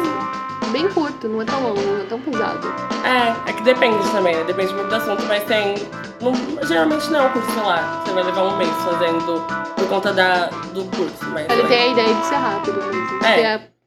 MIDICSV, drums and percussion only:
0, 0, Header, 1, 2, 480
1, 0, Start_track
1, 0, Tempo, 572519
1, 37, Time_signature, 4, 2, 24, 8
1, 11257, End_track
2, 0, Start_track
2, 0, Title_t, "Drums"
2, 30, Note_on_c, 9, 62, 37
2, 36, Note_on_c, 9, 42, 91
2, 37, Note_on_c, 9, 36, 124
2, 114, Note_off_c, 9, 62, 0
2, 120, Note_off_c, 9, 42, 0
2, 121, Note_off_c, 9, 36, 0
2, 164, Note_on_c, 9, 62, 42
2, 164, Note_on_c, 9, 63, 89
2, 169, Note_on_c, 9, 42, 48
2, 248, Note_off_c, 9, 62, 0
2, 248, Note_off_c, 9, 63, 0
2, 253, Note_off_c, 9, 42, 0
2, 272, Note_on_c, 9, 63, 77
2, 278, Note_on_c, 9, 36, 80
2, 280, Note_on_c, 9, 42, 77
2, 356, Note_off_c, 9, 63, 0
2, 362, Note_off_c, 9, 36, 0
2, 364, Note_off_c, 9, 42, 0
2, 411, Note_on_c, 9, 42, 52
2, 495, Note_off_c, 9, 42, 0
2, 513, Note_on_c, 9, 62, 34
2, 519, Note_on_c, 9, 38, 111
2, 597, Note_off_c, 9, 62, 0
2, 603, Note_off_c, 9, 38, 0
2, 653, Note_on_c, 9, 42, 58
2, 737, Note_off_c, 9, 42, 0
2, 754, Note_on_c, 9, 46, 68
2, 837, Note_off_c, 9, 46, 0
2, 886, Note_on_c, 9, 64, 71
2, 894, Note_on_c, 9, 42, 55
2, 970, Note_off_c, 9, 64, 0
2, 978, Note_off_c, 9, 42, 0
2, 1237, Note_on_c, 9, 36, 107
2, 1237, Note_on_c, 9, 49, 85
2, 1240, Note_on_c, 9, 38, 105
2, 1321, Note_off_c, 9, 36, 0
2, 1321, Note_off_c, 9, 49, 0
2, 1324, Note_off_c, 9, 38, 0
2, 1476, Note_on_c, 9, 36, 96
2, 1477, Note_on_c, 9, 49, 70
2, 1481, Note_on_c, 9, 38, 91
2, 1560, Note_off_c, 9, 36, 0
2, 1561, Note_off_c, 9, 49, 0
2, 1564, Note_off_c, 9, 38, 0
2, 1945, Note_on_c, 9, 62, 37
2, 1953, Note_on_c, 9, 36, 115
2, 1954, Note_on_c, 9, 42, 77
2, 2029, Note_off_c, 9, 62, 0
2, 2037, Note_off_c, 9, 36, 0
2, 2037, Note_off_c, 9, 42, 0
2, 2082, Note_on_c, 9, 63, 82
2, 2087, Note_on_c, 9, 42, 41
2, 2166, Note_off_c, 9, 63, 0
2, 2170, Note_off_c, 9, 42, 0
2, 2190, Note_on_c, 9, 63, 76
2, 2195, Note_on_c, 9, 42, 66
2, 2274, Note_off_c, 9, 63, 0
2, 2279, Note_off_c, 9, 42, 0
2, 2327, Note_on_c, 9, 42, 54
2, 2410, Note_off_c, 9, 42, 0
2, 2435, Note_on_c, 9, 38, 105
2, 2519, Note_off_c, 9, 38, 0
2, 2571, Note_on_c, 9, 42, 56
2, 2655, Note_off_c, 9, 42, 0
2, 2670, Note_on_c, 9, 64, 65
2, 2672, Note_on_c, 9, 46, 69
2, 2673, Note_on_c, 9, 36, 93
2, 2754, Note_off_c, 9, 64, 0
2, 2756, Note_off_c, 9, 36, 0
2, 2756, Note_off_c, 9, 46, 0
2, 2805, Note_on_c, 9, 64, 69
2, 2807, Note_on_c, 9, 42, 54
2, 2888, Note_off_c, 9, 64, 0
2, 2891, Note_off_c, 9, 42, 0
2, 2905, Note_on_c, 9, 62, 37
2, 2905, Note_on_c, 9, 63, 80
2, 2905, Note_on_c, 9, 64, 73
2, 2912, Note_on_c, 9, 36, 91
2, 2912, Note_on_c, 9, 42, 102
2, 2989, Note_off_c, 9, 62, 0
2, 2989, Note_off_c, 9, 63, 0
2, 2989, Note_off_c, 9, 64, 0
2, 2995, Note_off_c, 9, 42, 0
2, 2996, Note_off_c, 9, 36, 0
2, 3052, Note_on_c, 9, 42, 46
2, 3136, Note_off_c, 9, 42, 0
2, 3150, Note_on_c, 9, 42, 60
2, 3153, Note_on_c, 9, 63, 81
2, 3233, Note_off_c, 9, 42, 0
2, 3237, Note_off_c, 9, 63, 0
2, 3285, Note_on_c, 9, 42, 47
2, 3287, Note_on_c, 9, 36, 95
2, 3368, Note_off_c, 9, 42, 0
2, 3371, Note_off_c, 9, 36, 0
2, 3388, Note_on_c, 9, 63, 77
2, 3393, Note_on_c, 9, 38, 103
2, 3471, Note_off_c, 9, 63, 0
2, 3477, Note_off_c, 9, 38, 0
2, 3527, Note_on_c, 9, 42, 63
2, 3529, Note_on_c, 9, 62, 31
2, 3611, Note_off_c, 9, 42, 0
2, 3613, Note_off_c, 9, 62, 0
2, 3631, Note_on_c, 9, 42, 67
2, 3632, Note_on_c, 9, 36, 96
2, 3633, Note_on_c, 9, 63, 58
2, 3714, Note_off_c, 9, 42, 0
2, 3716, Note_off_c, 9, 36, 0
2, 3716, Note_off_c, 9, 63, 0
2, 3764, Note_on_c, 9, 42, 45
2, 3848, Note_off_c, 9, 42, 0
2, 3867, Note_on_c, 9, 36, 114
2, 3868, Note_on_c, 9, 42, 71
2, 3869, Note_on_c, 9, 62, 36
2, 3951, Note_off_c, 9, 36, 0
2, 3952, Note_off_c, 9, 42, 0
2, 3953, Note_off_c, 9, 62, 0
2, 4003, Note_on_c, 9, 42, 50
2, 4005, Note_on_c, 9, 62, 42
2, 4005, Note_on_c, 9, 63, 91
2, 4087, Note_off_c, 9, 42, 0
2, 4089, Note_off_c, 9, 62, 0
2, 4089, Note_off_c, 9, 63, 0
2, 4109, Note_on_c, 9, 36, 79
2, 4111, Note_on_c, 9, 42, 71
2, 4112, Note_on_c, 9, 63, 79
2, 4193, Note_off_c, 9, 36, 0
2, 4195, Note_off_c, 9, 42, 0
2, 4196, Note_off_c, 9, 63, 0
2, 4241, Note_on_c, 9, 42, 47
2, 4325, Note_off_c, 9, 42, 0
2, 4347, Note_on_c, 9, 38, 119
2, 4431, Note_off_c, 9, 38, 0
2, 4488, Note_on_c, 9, 42, 63
2, 4489, Note_on_c, 9, 62, 38
2, 4572, Note_off_c, 9, 42, 0
2, 4573, Note_off_c, 9, 62, 0
2, 4587, Note_on_c, 9, 46, 63
2, 4587, Note_on_c, 9, 64, 72
2, 4671, Note_off_c, 9, 46, 0
2, 4671, Note_off_c, 9, 64, 0
2, 4723, Note_on_c, 9, 64, 60
2, 4724, Note_on_c, 9, 42, 52
2, 4807, Note_off_c, 9, 64, 0
2, 4808, Note_off_c, 9, 42, 0
2, 4825, Note_on_c, 9, 62, 36
2, 4825, Note_on_c, 9, 63, 78
2, 4825, Note_on_c, 9, 64, 84
2, 4828, Note_on_c, 9, 42, 98
2, 4830, Note_on_c, 9, 36, 90
2, 4909, Note_off_c, 9, 62, 0
2, 4909, Note_off_c, 9, 63, 0
2, 4909, Note_off_c, 9, 64, 0
2, 4912, Note_off_c, 9, 42, 0
2, 4913, Note_off_c, 9, 36, 0
2, 4967, Note_on_c, 9, 42, 49
2, 5051, Note_off_c, 9, 42, 0
2, 5063, Note_on_c, 9, 36, 110
2, 5065, Note_on_c, 9, 42, 64
2, 5070, Note_on_c, 9, 63, 75
2, 5147, Note_off_c, 9, 36, 0
2, 5149, Note_off_c, 9, 42, 0
2, 5154, Note_off_c, 9, 63, 0
2, 5198, Note_on_c, 9, 42, 52
2, 5282, Note_off_c, 9, 42, 0
2, 5304, Note_on_c, 9, 62, 35
2, 5304, Note_on_c, 9, 63, 77
2, 5311, Note_on_c, 9, 38, 114
2, 5388, Note_off_c, 9, 62, 0
2, 5388, Note_off_c, 9, 63, 0
2, 5395, Note_off_c, 9, 38, 0
2, 5442, Note_on_c, 9, 36, 85
2, 5444, Note_on_c, 9, 62, 32
2, 5446, Note_on_c, 9, 42, 60
2, 5526, Note_off_c, 9, 36, 0
2, 5528, Note_off_c, 9, 62, 0
2, 5530, Note_off_c, 9, 42, 0
2, 5547, Note_on_c, 9, 63, 56
2, 5550, Note_on_c, 9, 42, 65
2, 5631, Note_off_c, 9, 63, 0
2, 5633, Note_off_c, 9, 42, 0
2, 5682, Note_on_c, 9, 42, 46
2, 5765, Note_off_c, 9, 42, 0
2, 5789, Note_on_c, 9, 36, 118
2, 5790, Note_on_c, 9, 42, 80
2, 5792, Note_on_c, 9, 62, 36
2, 5873, Note_off_c, 9, 36, 0
2, 5873, Note_off_c, 9, 42, 0
2, 5876, Note_off_c, 9, 62, 0
2, 5922, Note_on_c, 9, 42, 46
2, 5927, Note_on_c, 9, 62, 41
2, 5927, Note_on_c, 9, 63, 96
2, 6006, Note_off_c, 9, 42, 0
2, 6011, Note_off_c, 9, 62, 0
2, 6011, Note_off_c, 9, 63, 0
2, 6029, Note_on_c, 9, 42, 72
2, 6032, Note_on_c, 9, 63, 85
2, 6113, Note_off_c, 9, 42, 0
2, 6116, Note_off_c, 9, 63, 0
2, 6163, Note_on_c, 9, 42, 53
2, 6247, Note_off_c, 9, 42, 0
2, 6273, Note_on_c, 9, 38, 110
2, 6357, Note_off_c, 9, 38, 0
2, 6408, Note_on_c, 9, 42, 56
2, 6408, Note_on_c, 9, 62, 39
2, 6491, Note_off_c, 9, 42, 0
2, 6492, Note_off_c, 9, 62, 0
2, 6509, Note_on_c, 9, 46, 71
2, 6512, Note_on_c, 9, 36, 91
2, 6513, Note_on_c, 9, 64, 71
2, 6593, Note_off_c, 9, 46, 0
2, 6596, Note_off_c, 9, 36, 0
2, 6596, Note_off_c, 9, 64, 0
2, 6647, Note_on_c, 9, 42, 56
2, 6650, Note_on_c, 9, 64, 68
2, 6731, Note_off_c, 9, 42, 0
2, 6734, Note_off_c, 9, 64, 0
2, 6752, Note_on_c, 9, 42, 100
2, 6753, Note_on_c, 9, 62, 39
2, 6753, Note_on_c, 9, 63, 71
2, 6753, Note_on_c, 9, 64, 80
2, 6754, Note_on_c, 9, 36, 94
2, 6836, Note_off_c, 9, 42, 0
2, 6837, Note_off_c, 9, 62, 0
2, 6837, Note_off_c, 9, 63, 0
2, 6837, Note_off_c, 9, 64, 0
2, 6838, Note_off_c, 9, 36, 0
2, 6890, Note_on_c, 9, 62, 33
2, 6894, Note_on_c, 9, 38, 31
2, 6894, Note_on_c, 9, 42, 46
2, 6974, Note_off_c, 9, 62, 0
2, 6978, Note_off_c, 9, 38, 0
2, 6978, Note_off_c, 9, 42, 0
2, 6992, Note_on_c, 9, 42, 67
2, 6997, Note_on_c, 9, 63, 73
2, 7076, Note_off_c, 9, 42, 0
2, 7081, Note_off_c, 9, 63, 0
2, 7124, Note_on_c, 9, 42, 55
2, 7130, Note_on_c, 9, 36, 102
2, 7208, Note_off_c, 9, 42, 0
2, 7214, Note_off_c, 9, 36, 0
2, 7235, Note_on_c, 9, 38, 102
2, 7237, Note_on_c, 9, 62, 37
2, 7237, Note_on_c, 9, 63, 70
2, 7319, Note_off_c, 9, 38, 0
2, 7321, Note_off_c, 9, 62, 0
2, 7321, Note_off_c, 9, 63, 0
2, 7369, Note_on_c, 9, 42, 61
2, 7453, Note_off_c, 9, 42, 0
2, 7473, Note_on_c, 9, 63, 55
2, 7476, Note_on_c, 9, 42, 70
2, 7477, Note_on_c, 9, 36, 96
2, 7557, Note_off_c, 9, 63, 0
2, 7560, Note_off_c, 9, 42, 0
2, 7561, Note_off_c, 9, 36, 0
2, 7606, Note_on_c, 9, 42, 51
2, 7690, Note_off_c, 9, 42, 0
2, 7713, Note_on_c, 9, 36, 118
2, 7713, Note_on_c, 9, 42, 78
2, 7715, Note_on_c, 9, 62, 36
2, 7796, Note_off_c, 9, 36, 0
2, 7797, Note_off_c, 9, 42, 0
2, 7799, Note_off_c, 9, 62, 0
2, 7846, Note_on_c, 9, 42, 51
2, 7847, Note_on_c, 9, 63, 77
2, 7930, Note_off_c, 9, 42, 0
2, 7931, Note_off_c, 9, 63, 0
2, 7955, Note_on_c, 9, 36, 91
2, 7956, Note_on_c, 9, 42, 69
2, 7957, Note_on_c, 9, 63, 77
2, 8039, Note_off_c, 9, 36, 0
2, 8040, Note_off_c, 9, 42, 0
2, 8041, Note_off_c, 9, 63, 0
2, 8089, Note_on_c, 9, 42, 50
2, 8173, Note_off_c, 9, 42, 0
2, 8194, Note_on_c, 9, 38, 112
2, 8278, Note_off_c, 9, 38, 0
2, 8330, Note_on_c, 9, 62, 41
2, 8332, Note_on_c, 9, 42, 58
2, 8414, Note_off_c, 9, 62, 0
2, 8416, Note_off_c, 9, 42, 0
2, 8431, Note_on_c, 9, 46, 70
2, 8433, Note_on_c, 9, 64, 76
2, 8514, Note_off_c, 9, 46, 0
2, 8517, Note_off_c, 9, 64, 0
2, 8566, Note_on_c, 9, 64, 76
2, 8571, Note_on_c, 9, 42, 54
2, 8649, Note_off_c, 9, 64, 0
2, 8655, Note_off_c, 9, 42, 0
2, 8669, Note_on_c, 9, 62, 41
2, 8669, Note_on_c, 9, 63, 88
2, 8669, Note_on_c, 9, 64, 86
2, 8672, Note_on_c, 9, 42, 101
2, 8677, Note_on_c, 9, 36, 104
2, 8753, Note_off_c, 9, 62, 0
2, 8753, Note_off_c, 9, 63, 0
2, 8753, Note_off_c, 9, 64, 0
2, 8756, Note_off_c, 9, 42, 0
2, 8761, Note_off_c, 9, 36, 0
2, 8812, Note_on_c, 9, 38, 36
2, 8812, Note_on_c, 9, 42, 44
2, 8896, Note_off_c, 9, 38, 0
2, 8896, Note_off_c, 9, 42, 0
2, 8910, Note_on_c, 9, 42, 68
2, 8911, Note_on_c, 9, 36, 92
2, 8918, Note_on_c, 9, 63, 88
2, 8994, Note_off_c, 9, 42, 0
2, 8995, Note_off_c, 9, 36, 0
2, 9002, Note_off_c, 9, 63, 0
2, 9049, Note_on_c, 9, 42, 52
2, 9132, Note_off_c, 9, 42, 0
2, 9153, Note_on_c, 9, 63, 74
2, 9160, Note_on_c, 9, 38, 104
2, 9237, Note_off_c, 9, 63, 0
2, 9244, Note_off_c, 9, 38, 0
2, 9290, Note_on_c, 9, 36, 85
2, 9291, Note_on_c, 9, 42, 61
2, 9293, Note_on_c, 9, 62, 36
2, 9374, Note_off_c, 9, 36, 0
2, 9375, Note_off_c, 9, 42, 0
2, 9377, Note_off_c, 9, 62, 0
2, 9397, Note_on_c, 9, 42, 65
2, 9398, Note_on_c, 9, 63, 58
2, 9481, Note_off_c, 9, 42, 0
2, 9482, Note_off_c, 9, 63, 0
2, 9531, Note_on_c, 9, 42, 50
2, 9615, Note_off_c, 9, 42, 0
2, 9636, Note_on_c, 9, 42, 93
2, 9636, Note_on_c, 9, 62, 40
2, 9637, Note_on_c, 9, 36, 122
2, 9720, Note_off_c, 9, 42, 0
2, 9720, Note_off_c, 9, 62, 0
2, 9721, Note_off_c, 9, 36, 0
2, 9770, Note_on_c, 9, 42, 50
2, 9773, Note_on_c, 9, 63, 93
2, 9854, Note_off_c, 9, 42, 0
2, 9856, Note_off_c, 9, 63, 0
2, 9878, Note_on_c, 9, 42, 80
2, 9883, Note_on_c, 9, 63, 82
2, 9962, Note_off_c, 9, 42, 0
2, 9967, Note_off_c, 9, 63, 0
2, 10009, Note_on_c, 9, 42, 51
2, 10093, Note_off_c, 9, 42, 0
2, 10115, Note_on_c, 9, 38, 116
2, 10123, Note_on_c, 9, 62, 36
2, 10198, Note_off_c, 9, 38, 0
2, 10207, Note_off_c, 9, 62, 0
2, 10253, Note_on_c, 9, 42, 59
2, 10336, Note_off_c, 9, 42, 0
2, 10353, Note_on_c, 9, 46, 70
2, 10357, Note_on_c, 9, 36, 86
2, 10437, Note_off_c, 9, 46, 0
2, 10441, Note_off_c, 9, 36, 0
2, 10490, Note_on_c, 9, 42, 58
2, 10490, Note_on_c, 9, 64, 76
2, 10573, Note_off_c, 9, 42, 0
2, 10574, Note_off_c, 9, 64, 0
2, 10590, Note_on_c, 9, 63, 90
2, 10590, Note_on_c, 9, 64, 84
2, 10600, Note_on_c, 9, 36, 98
2, 10600, Note_on_c, 9, 42, 99
2, 10674, Note_off_c, 9, 63, 0
2, 10674, Note_off_c, 9, 64, 0
2, 10684, Note_off_c, 9, 36, 0
2, 10684, Note_off_c, 9, 42, 0
2, 10732, Note_on_c, 9, 62, 35
2, 10737, Note_on_c, 9, 38, 30
2, 10737, Note_on_c, 9, 42, 54
2, 10816, Note_off_c, 9, 62, 0
2, 10821, Note_off_c, 9, 38, 0
2, 10821, Note_off_c, 9, 42, 0
2, 10834, Note_on_c, 9, 42, 74
2, 10837, Note_on_c, 9, 63, 82
2, 10918, Note_off_c, 9, 42, 0
2, 10920, Note_off_c, 9, 63, 0
2, 10967, Note_on_c, 9, 42, 52
2, 10973, Note_on_c, 9, 36, 97
2, 11051, Note_off_c, 9, 42, 0
2, 11057, Note_off_c, 9, 36, 0
2, 11074, Note_on_c, 9, 62, 37
2, 11074, Note_on_c, 9, 63, 80
2, 11076, Note_on_c, 9, 38, 116
2, 11158, Note_off_c, 9, 62, 0
2, 11158, Note_off_c, 9, 63, 0
2, 11160, Note_off_c, 9, 38, 0
2, 11209, Note_on_c, 9, 62, 33
2, 11213, Note_on_c, 9, 42, 57
2, 11257, Note_off_c, 9, 42, 0
2, 11257, Note_off_c, 9, 62, 0
2, 11257, End_track
0, 0, End_of_file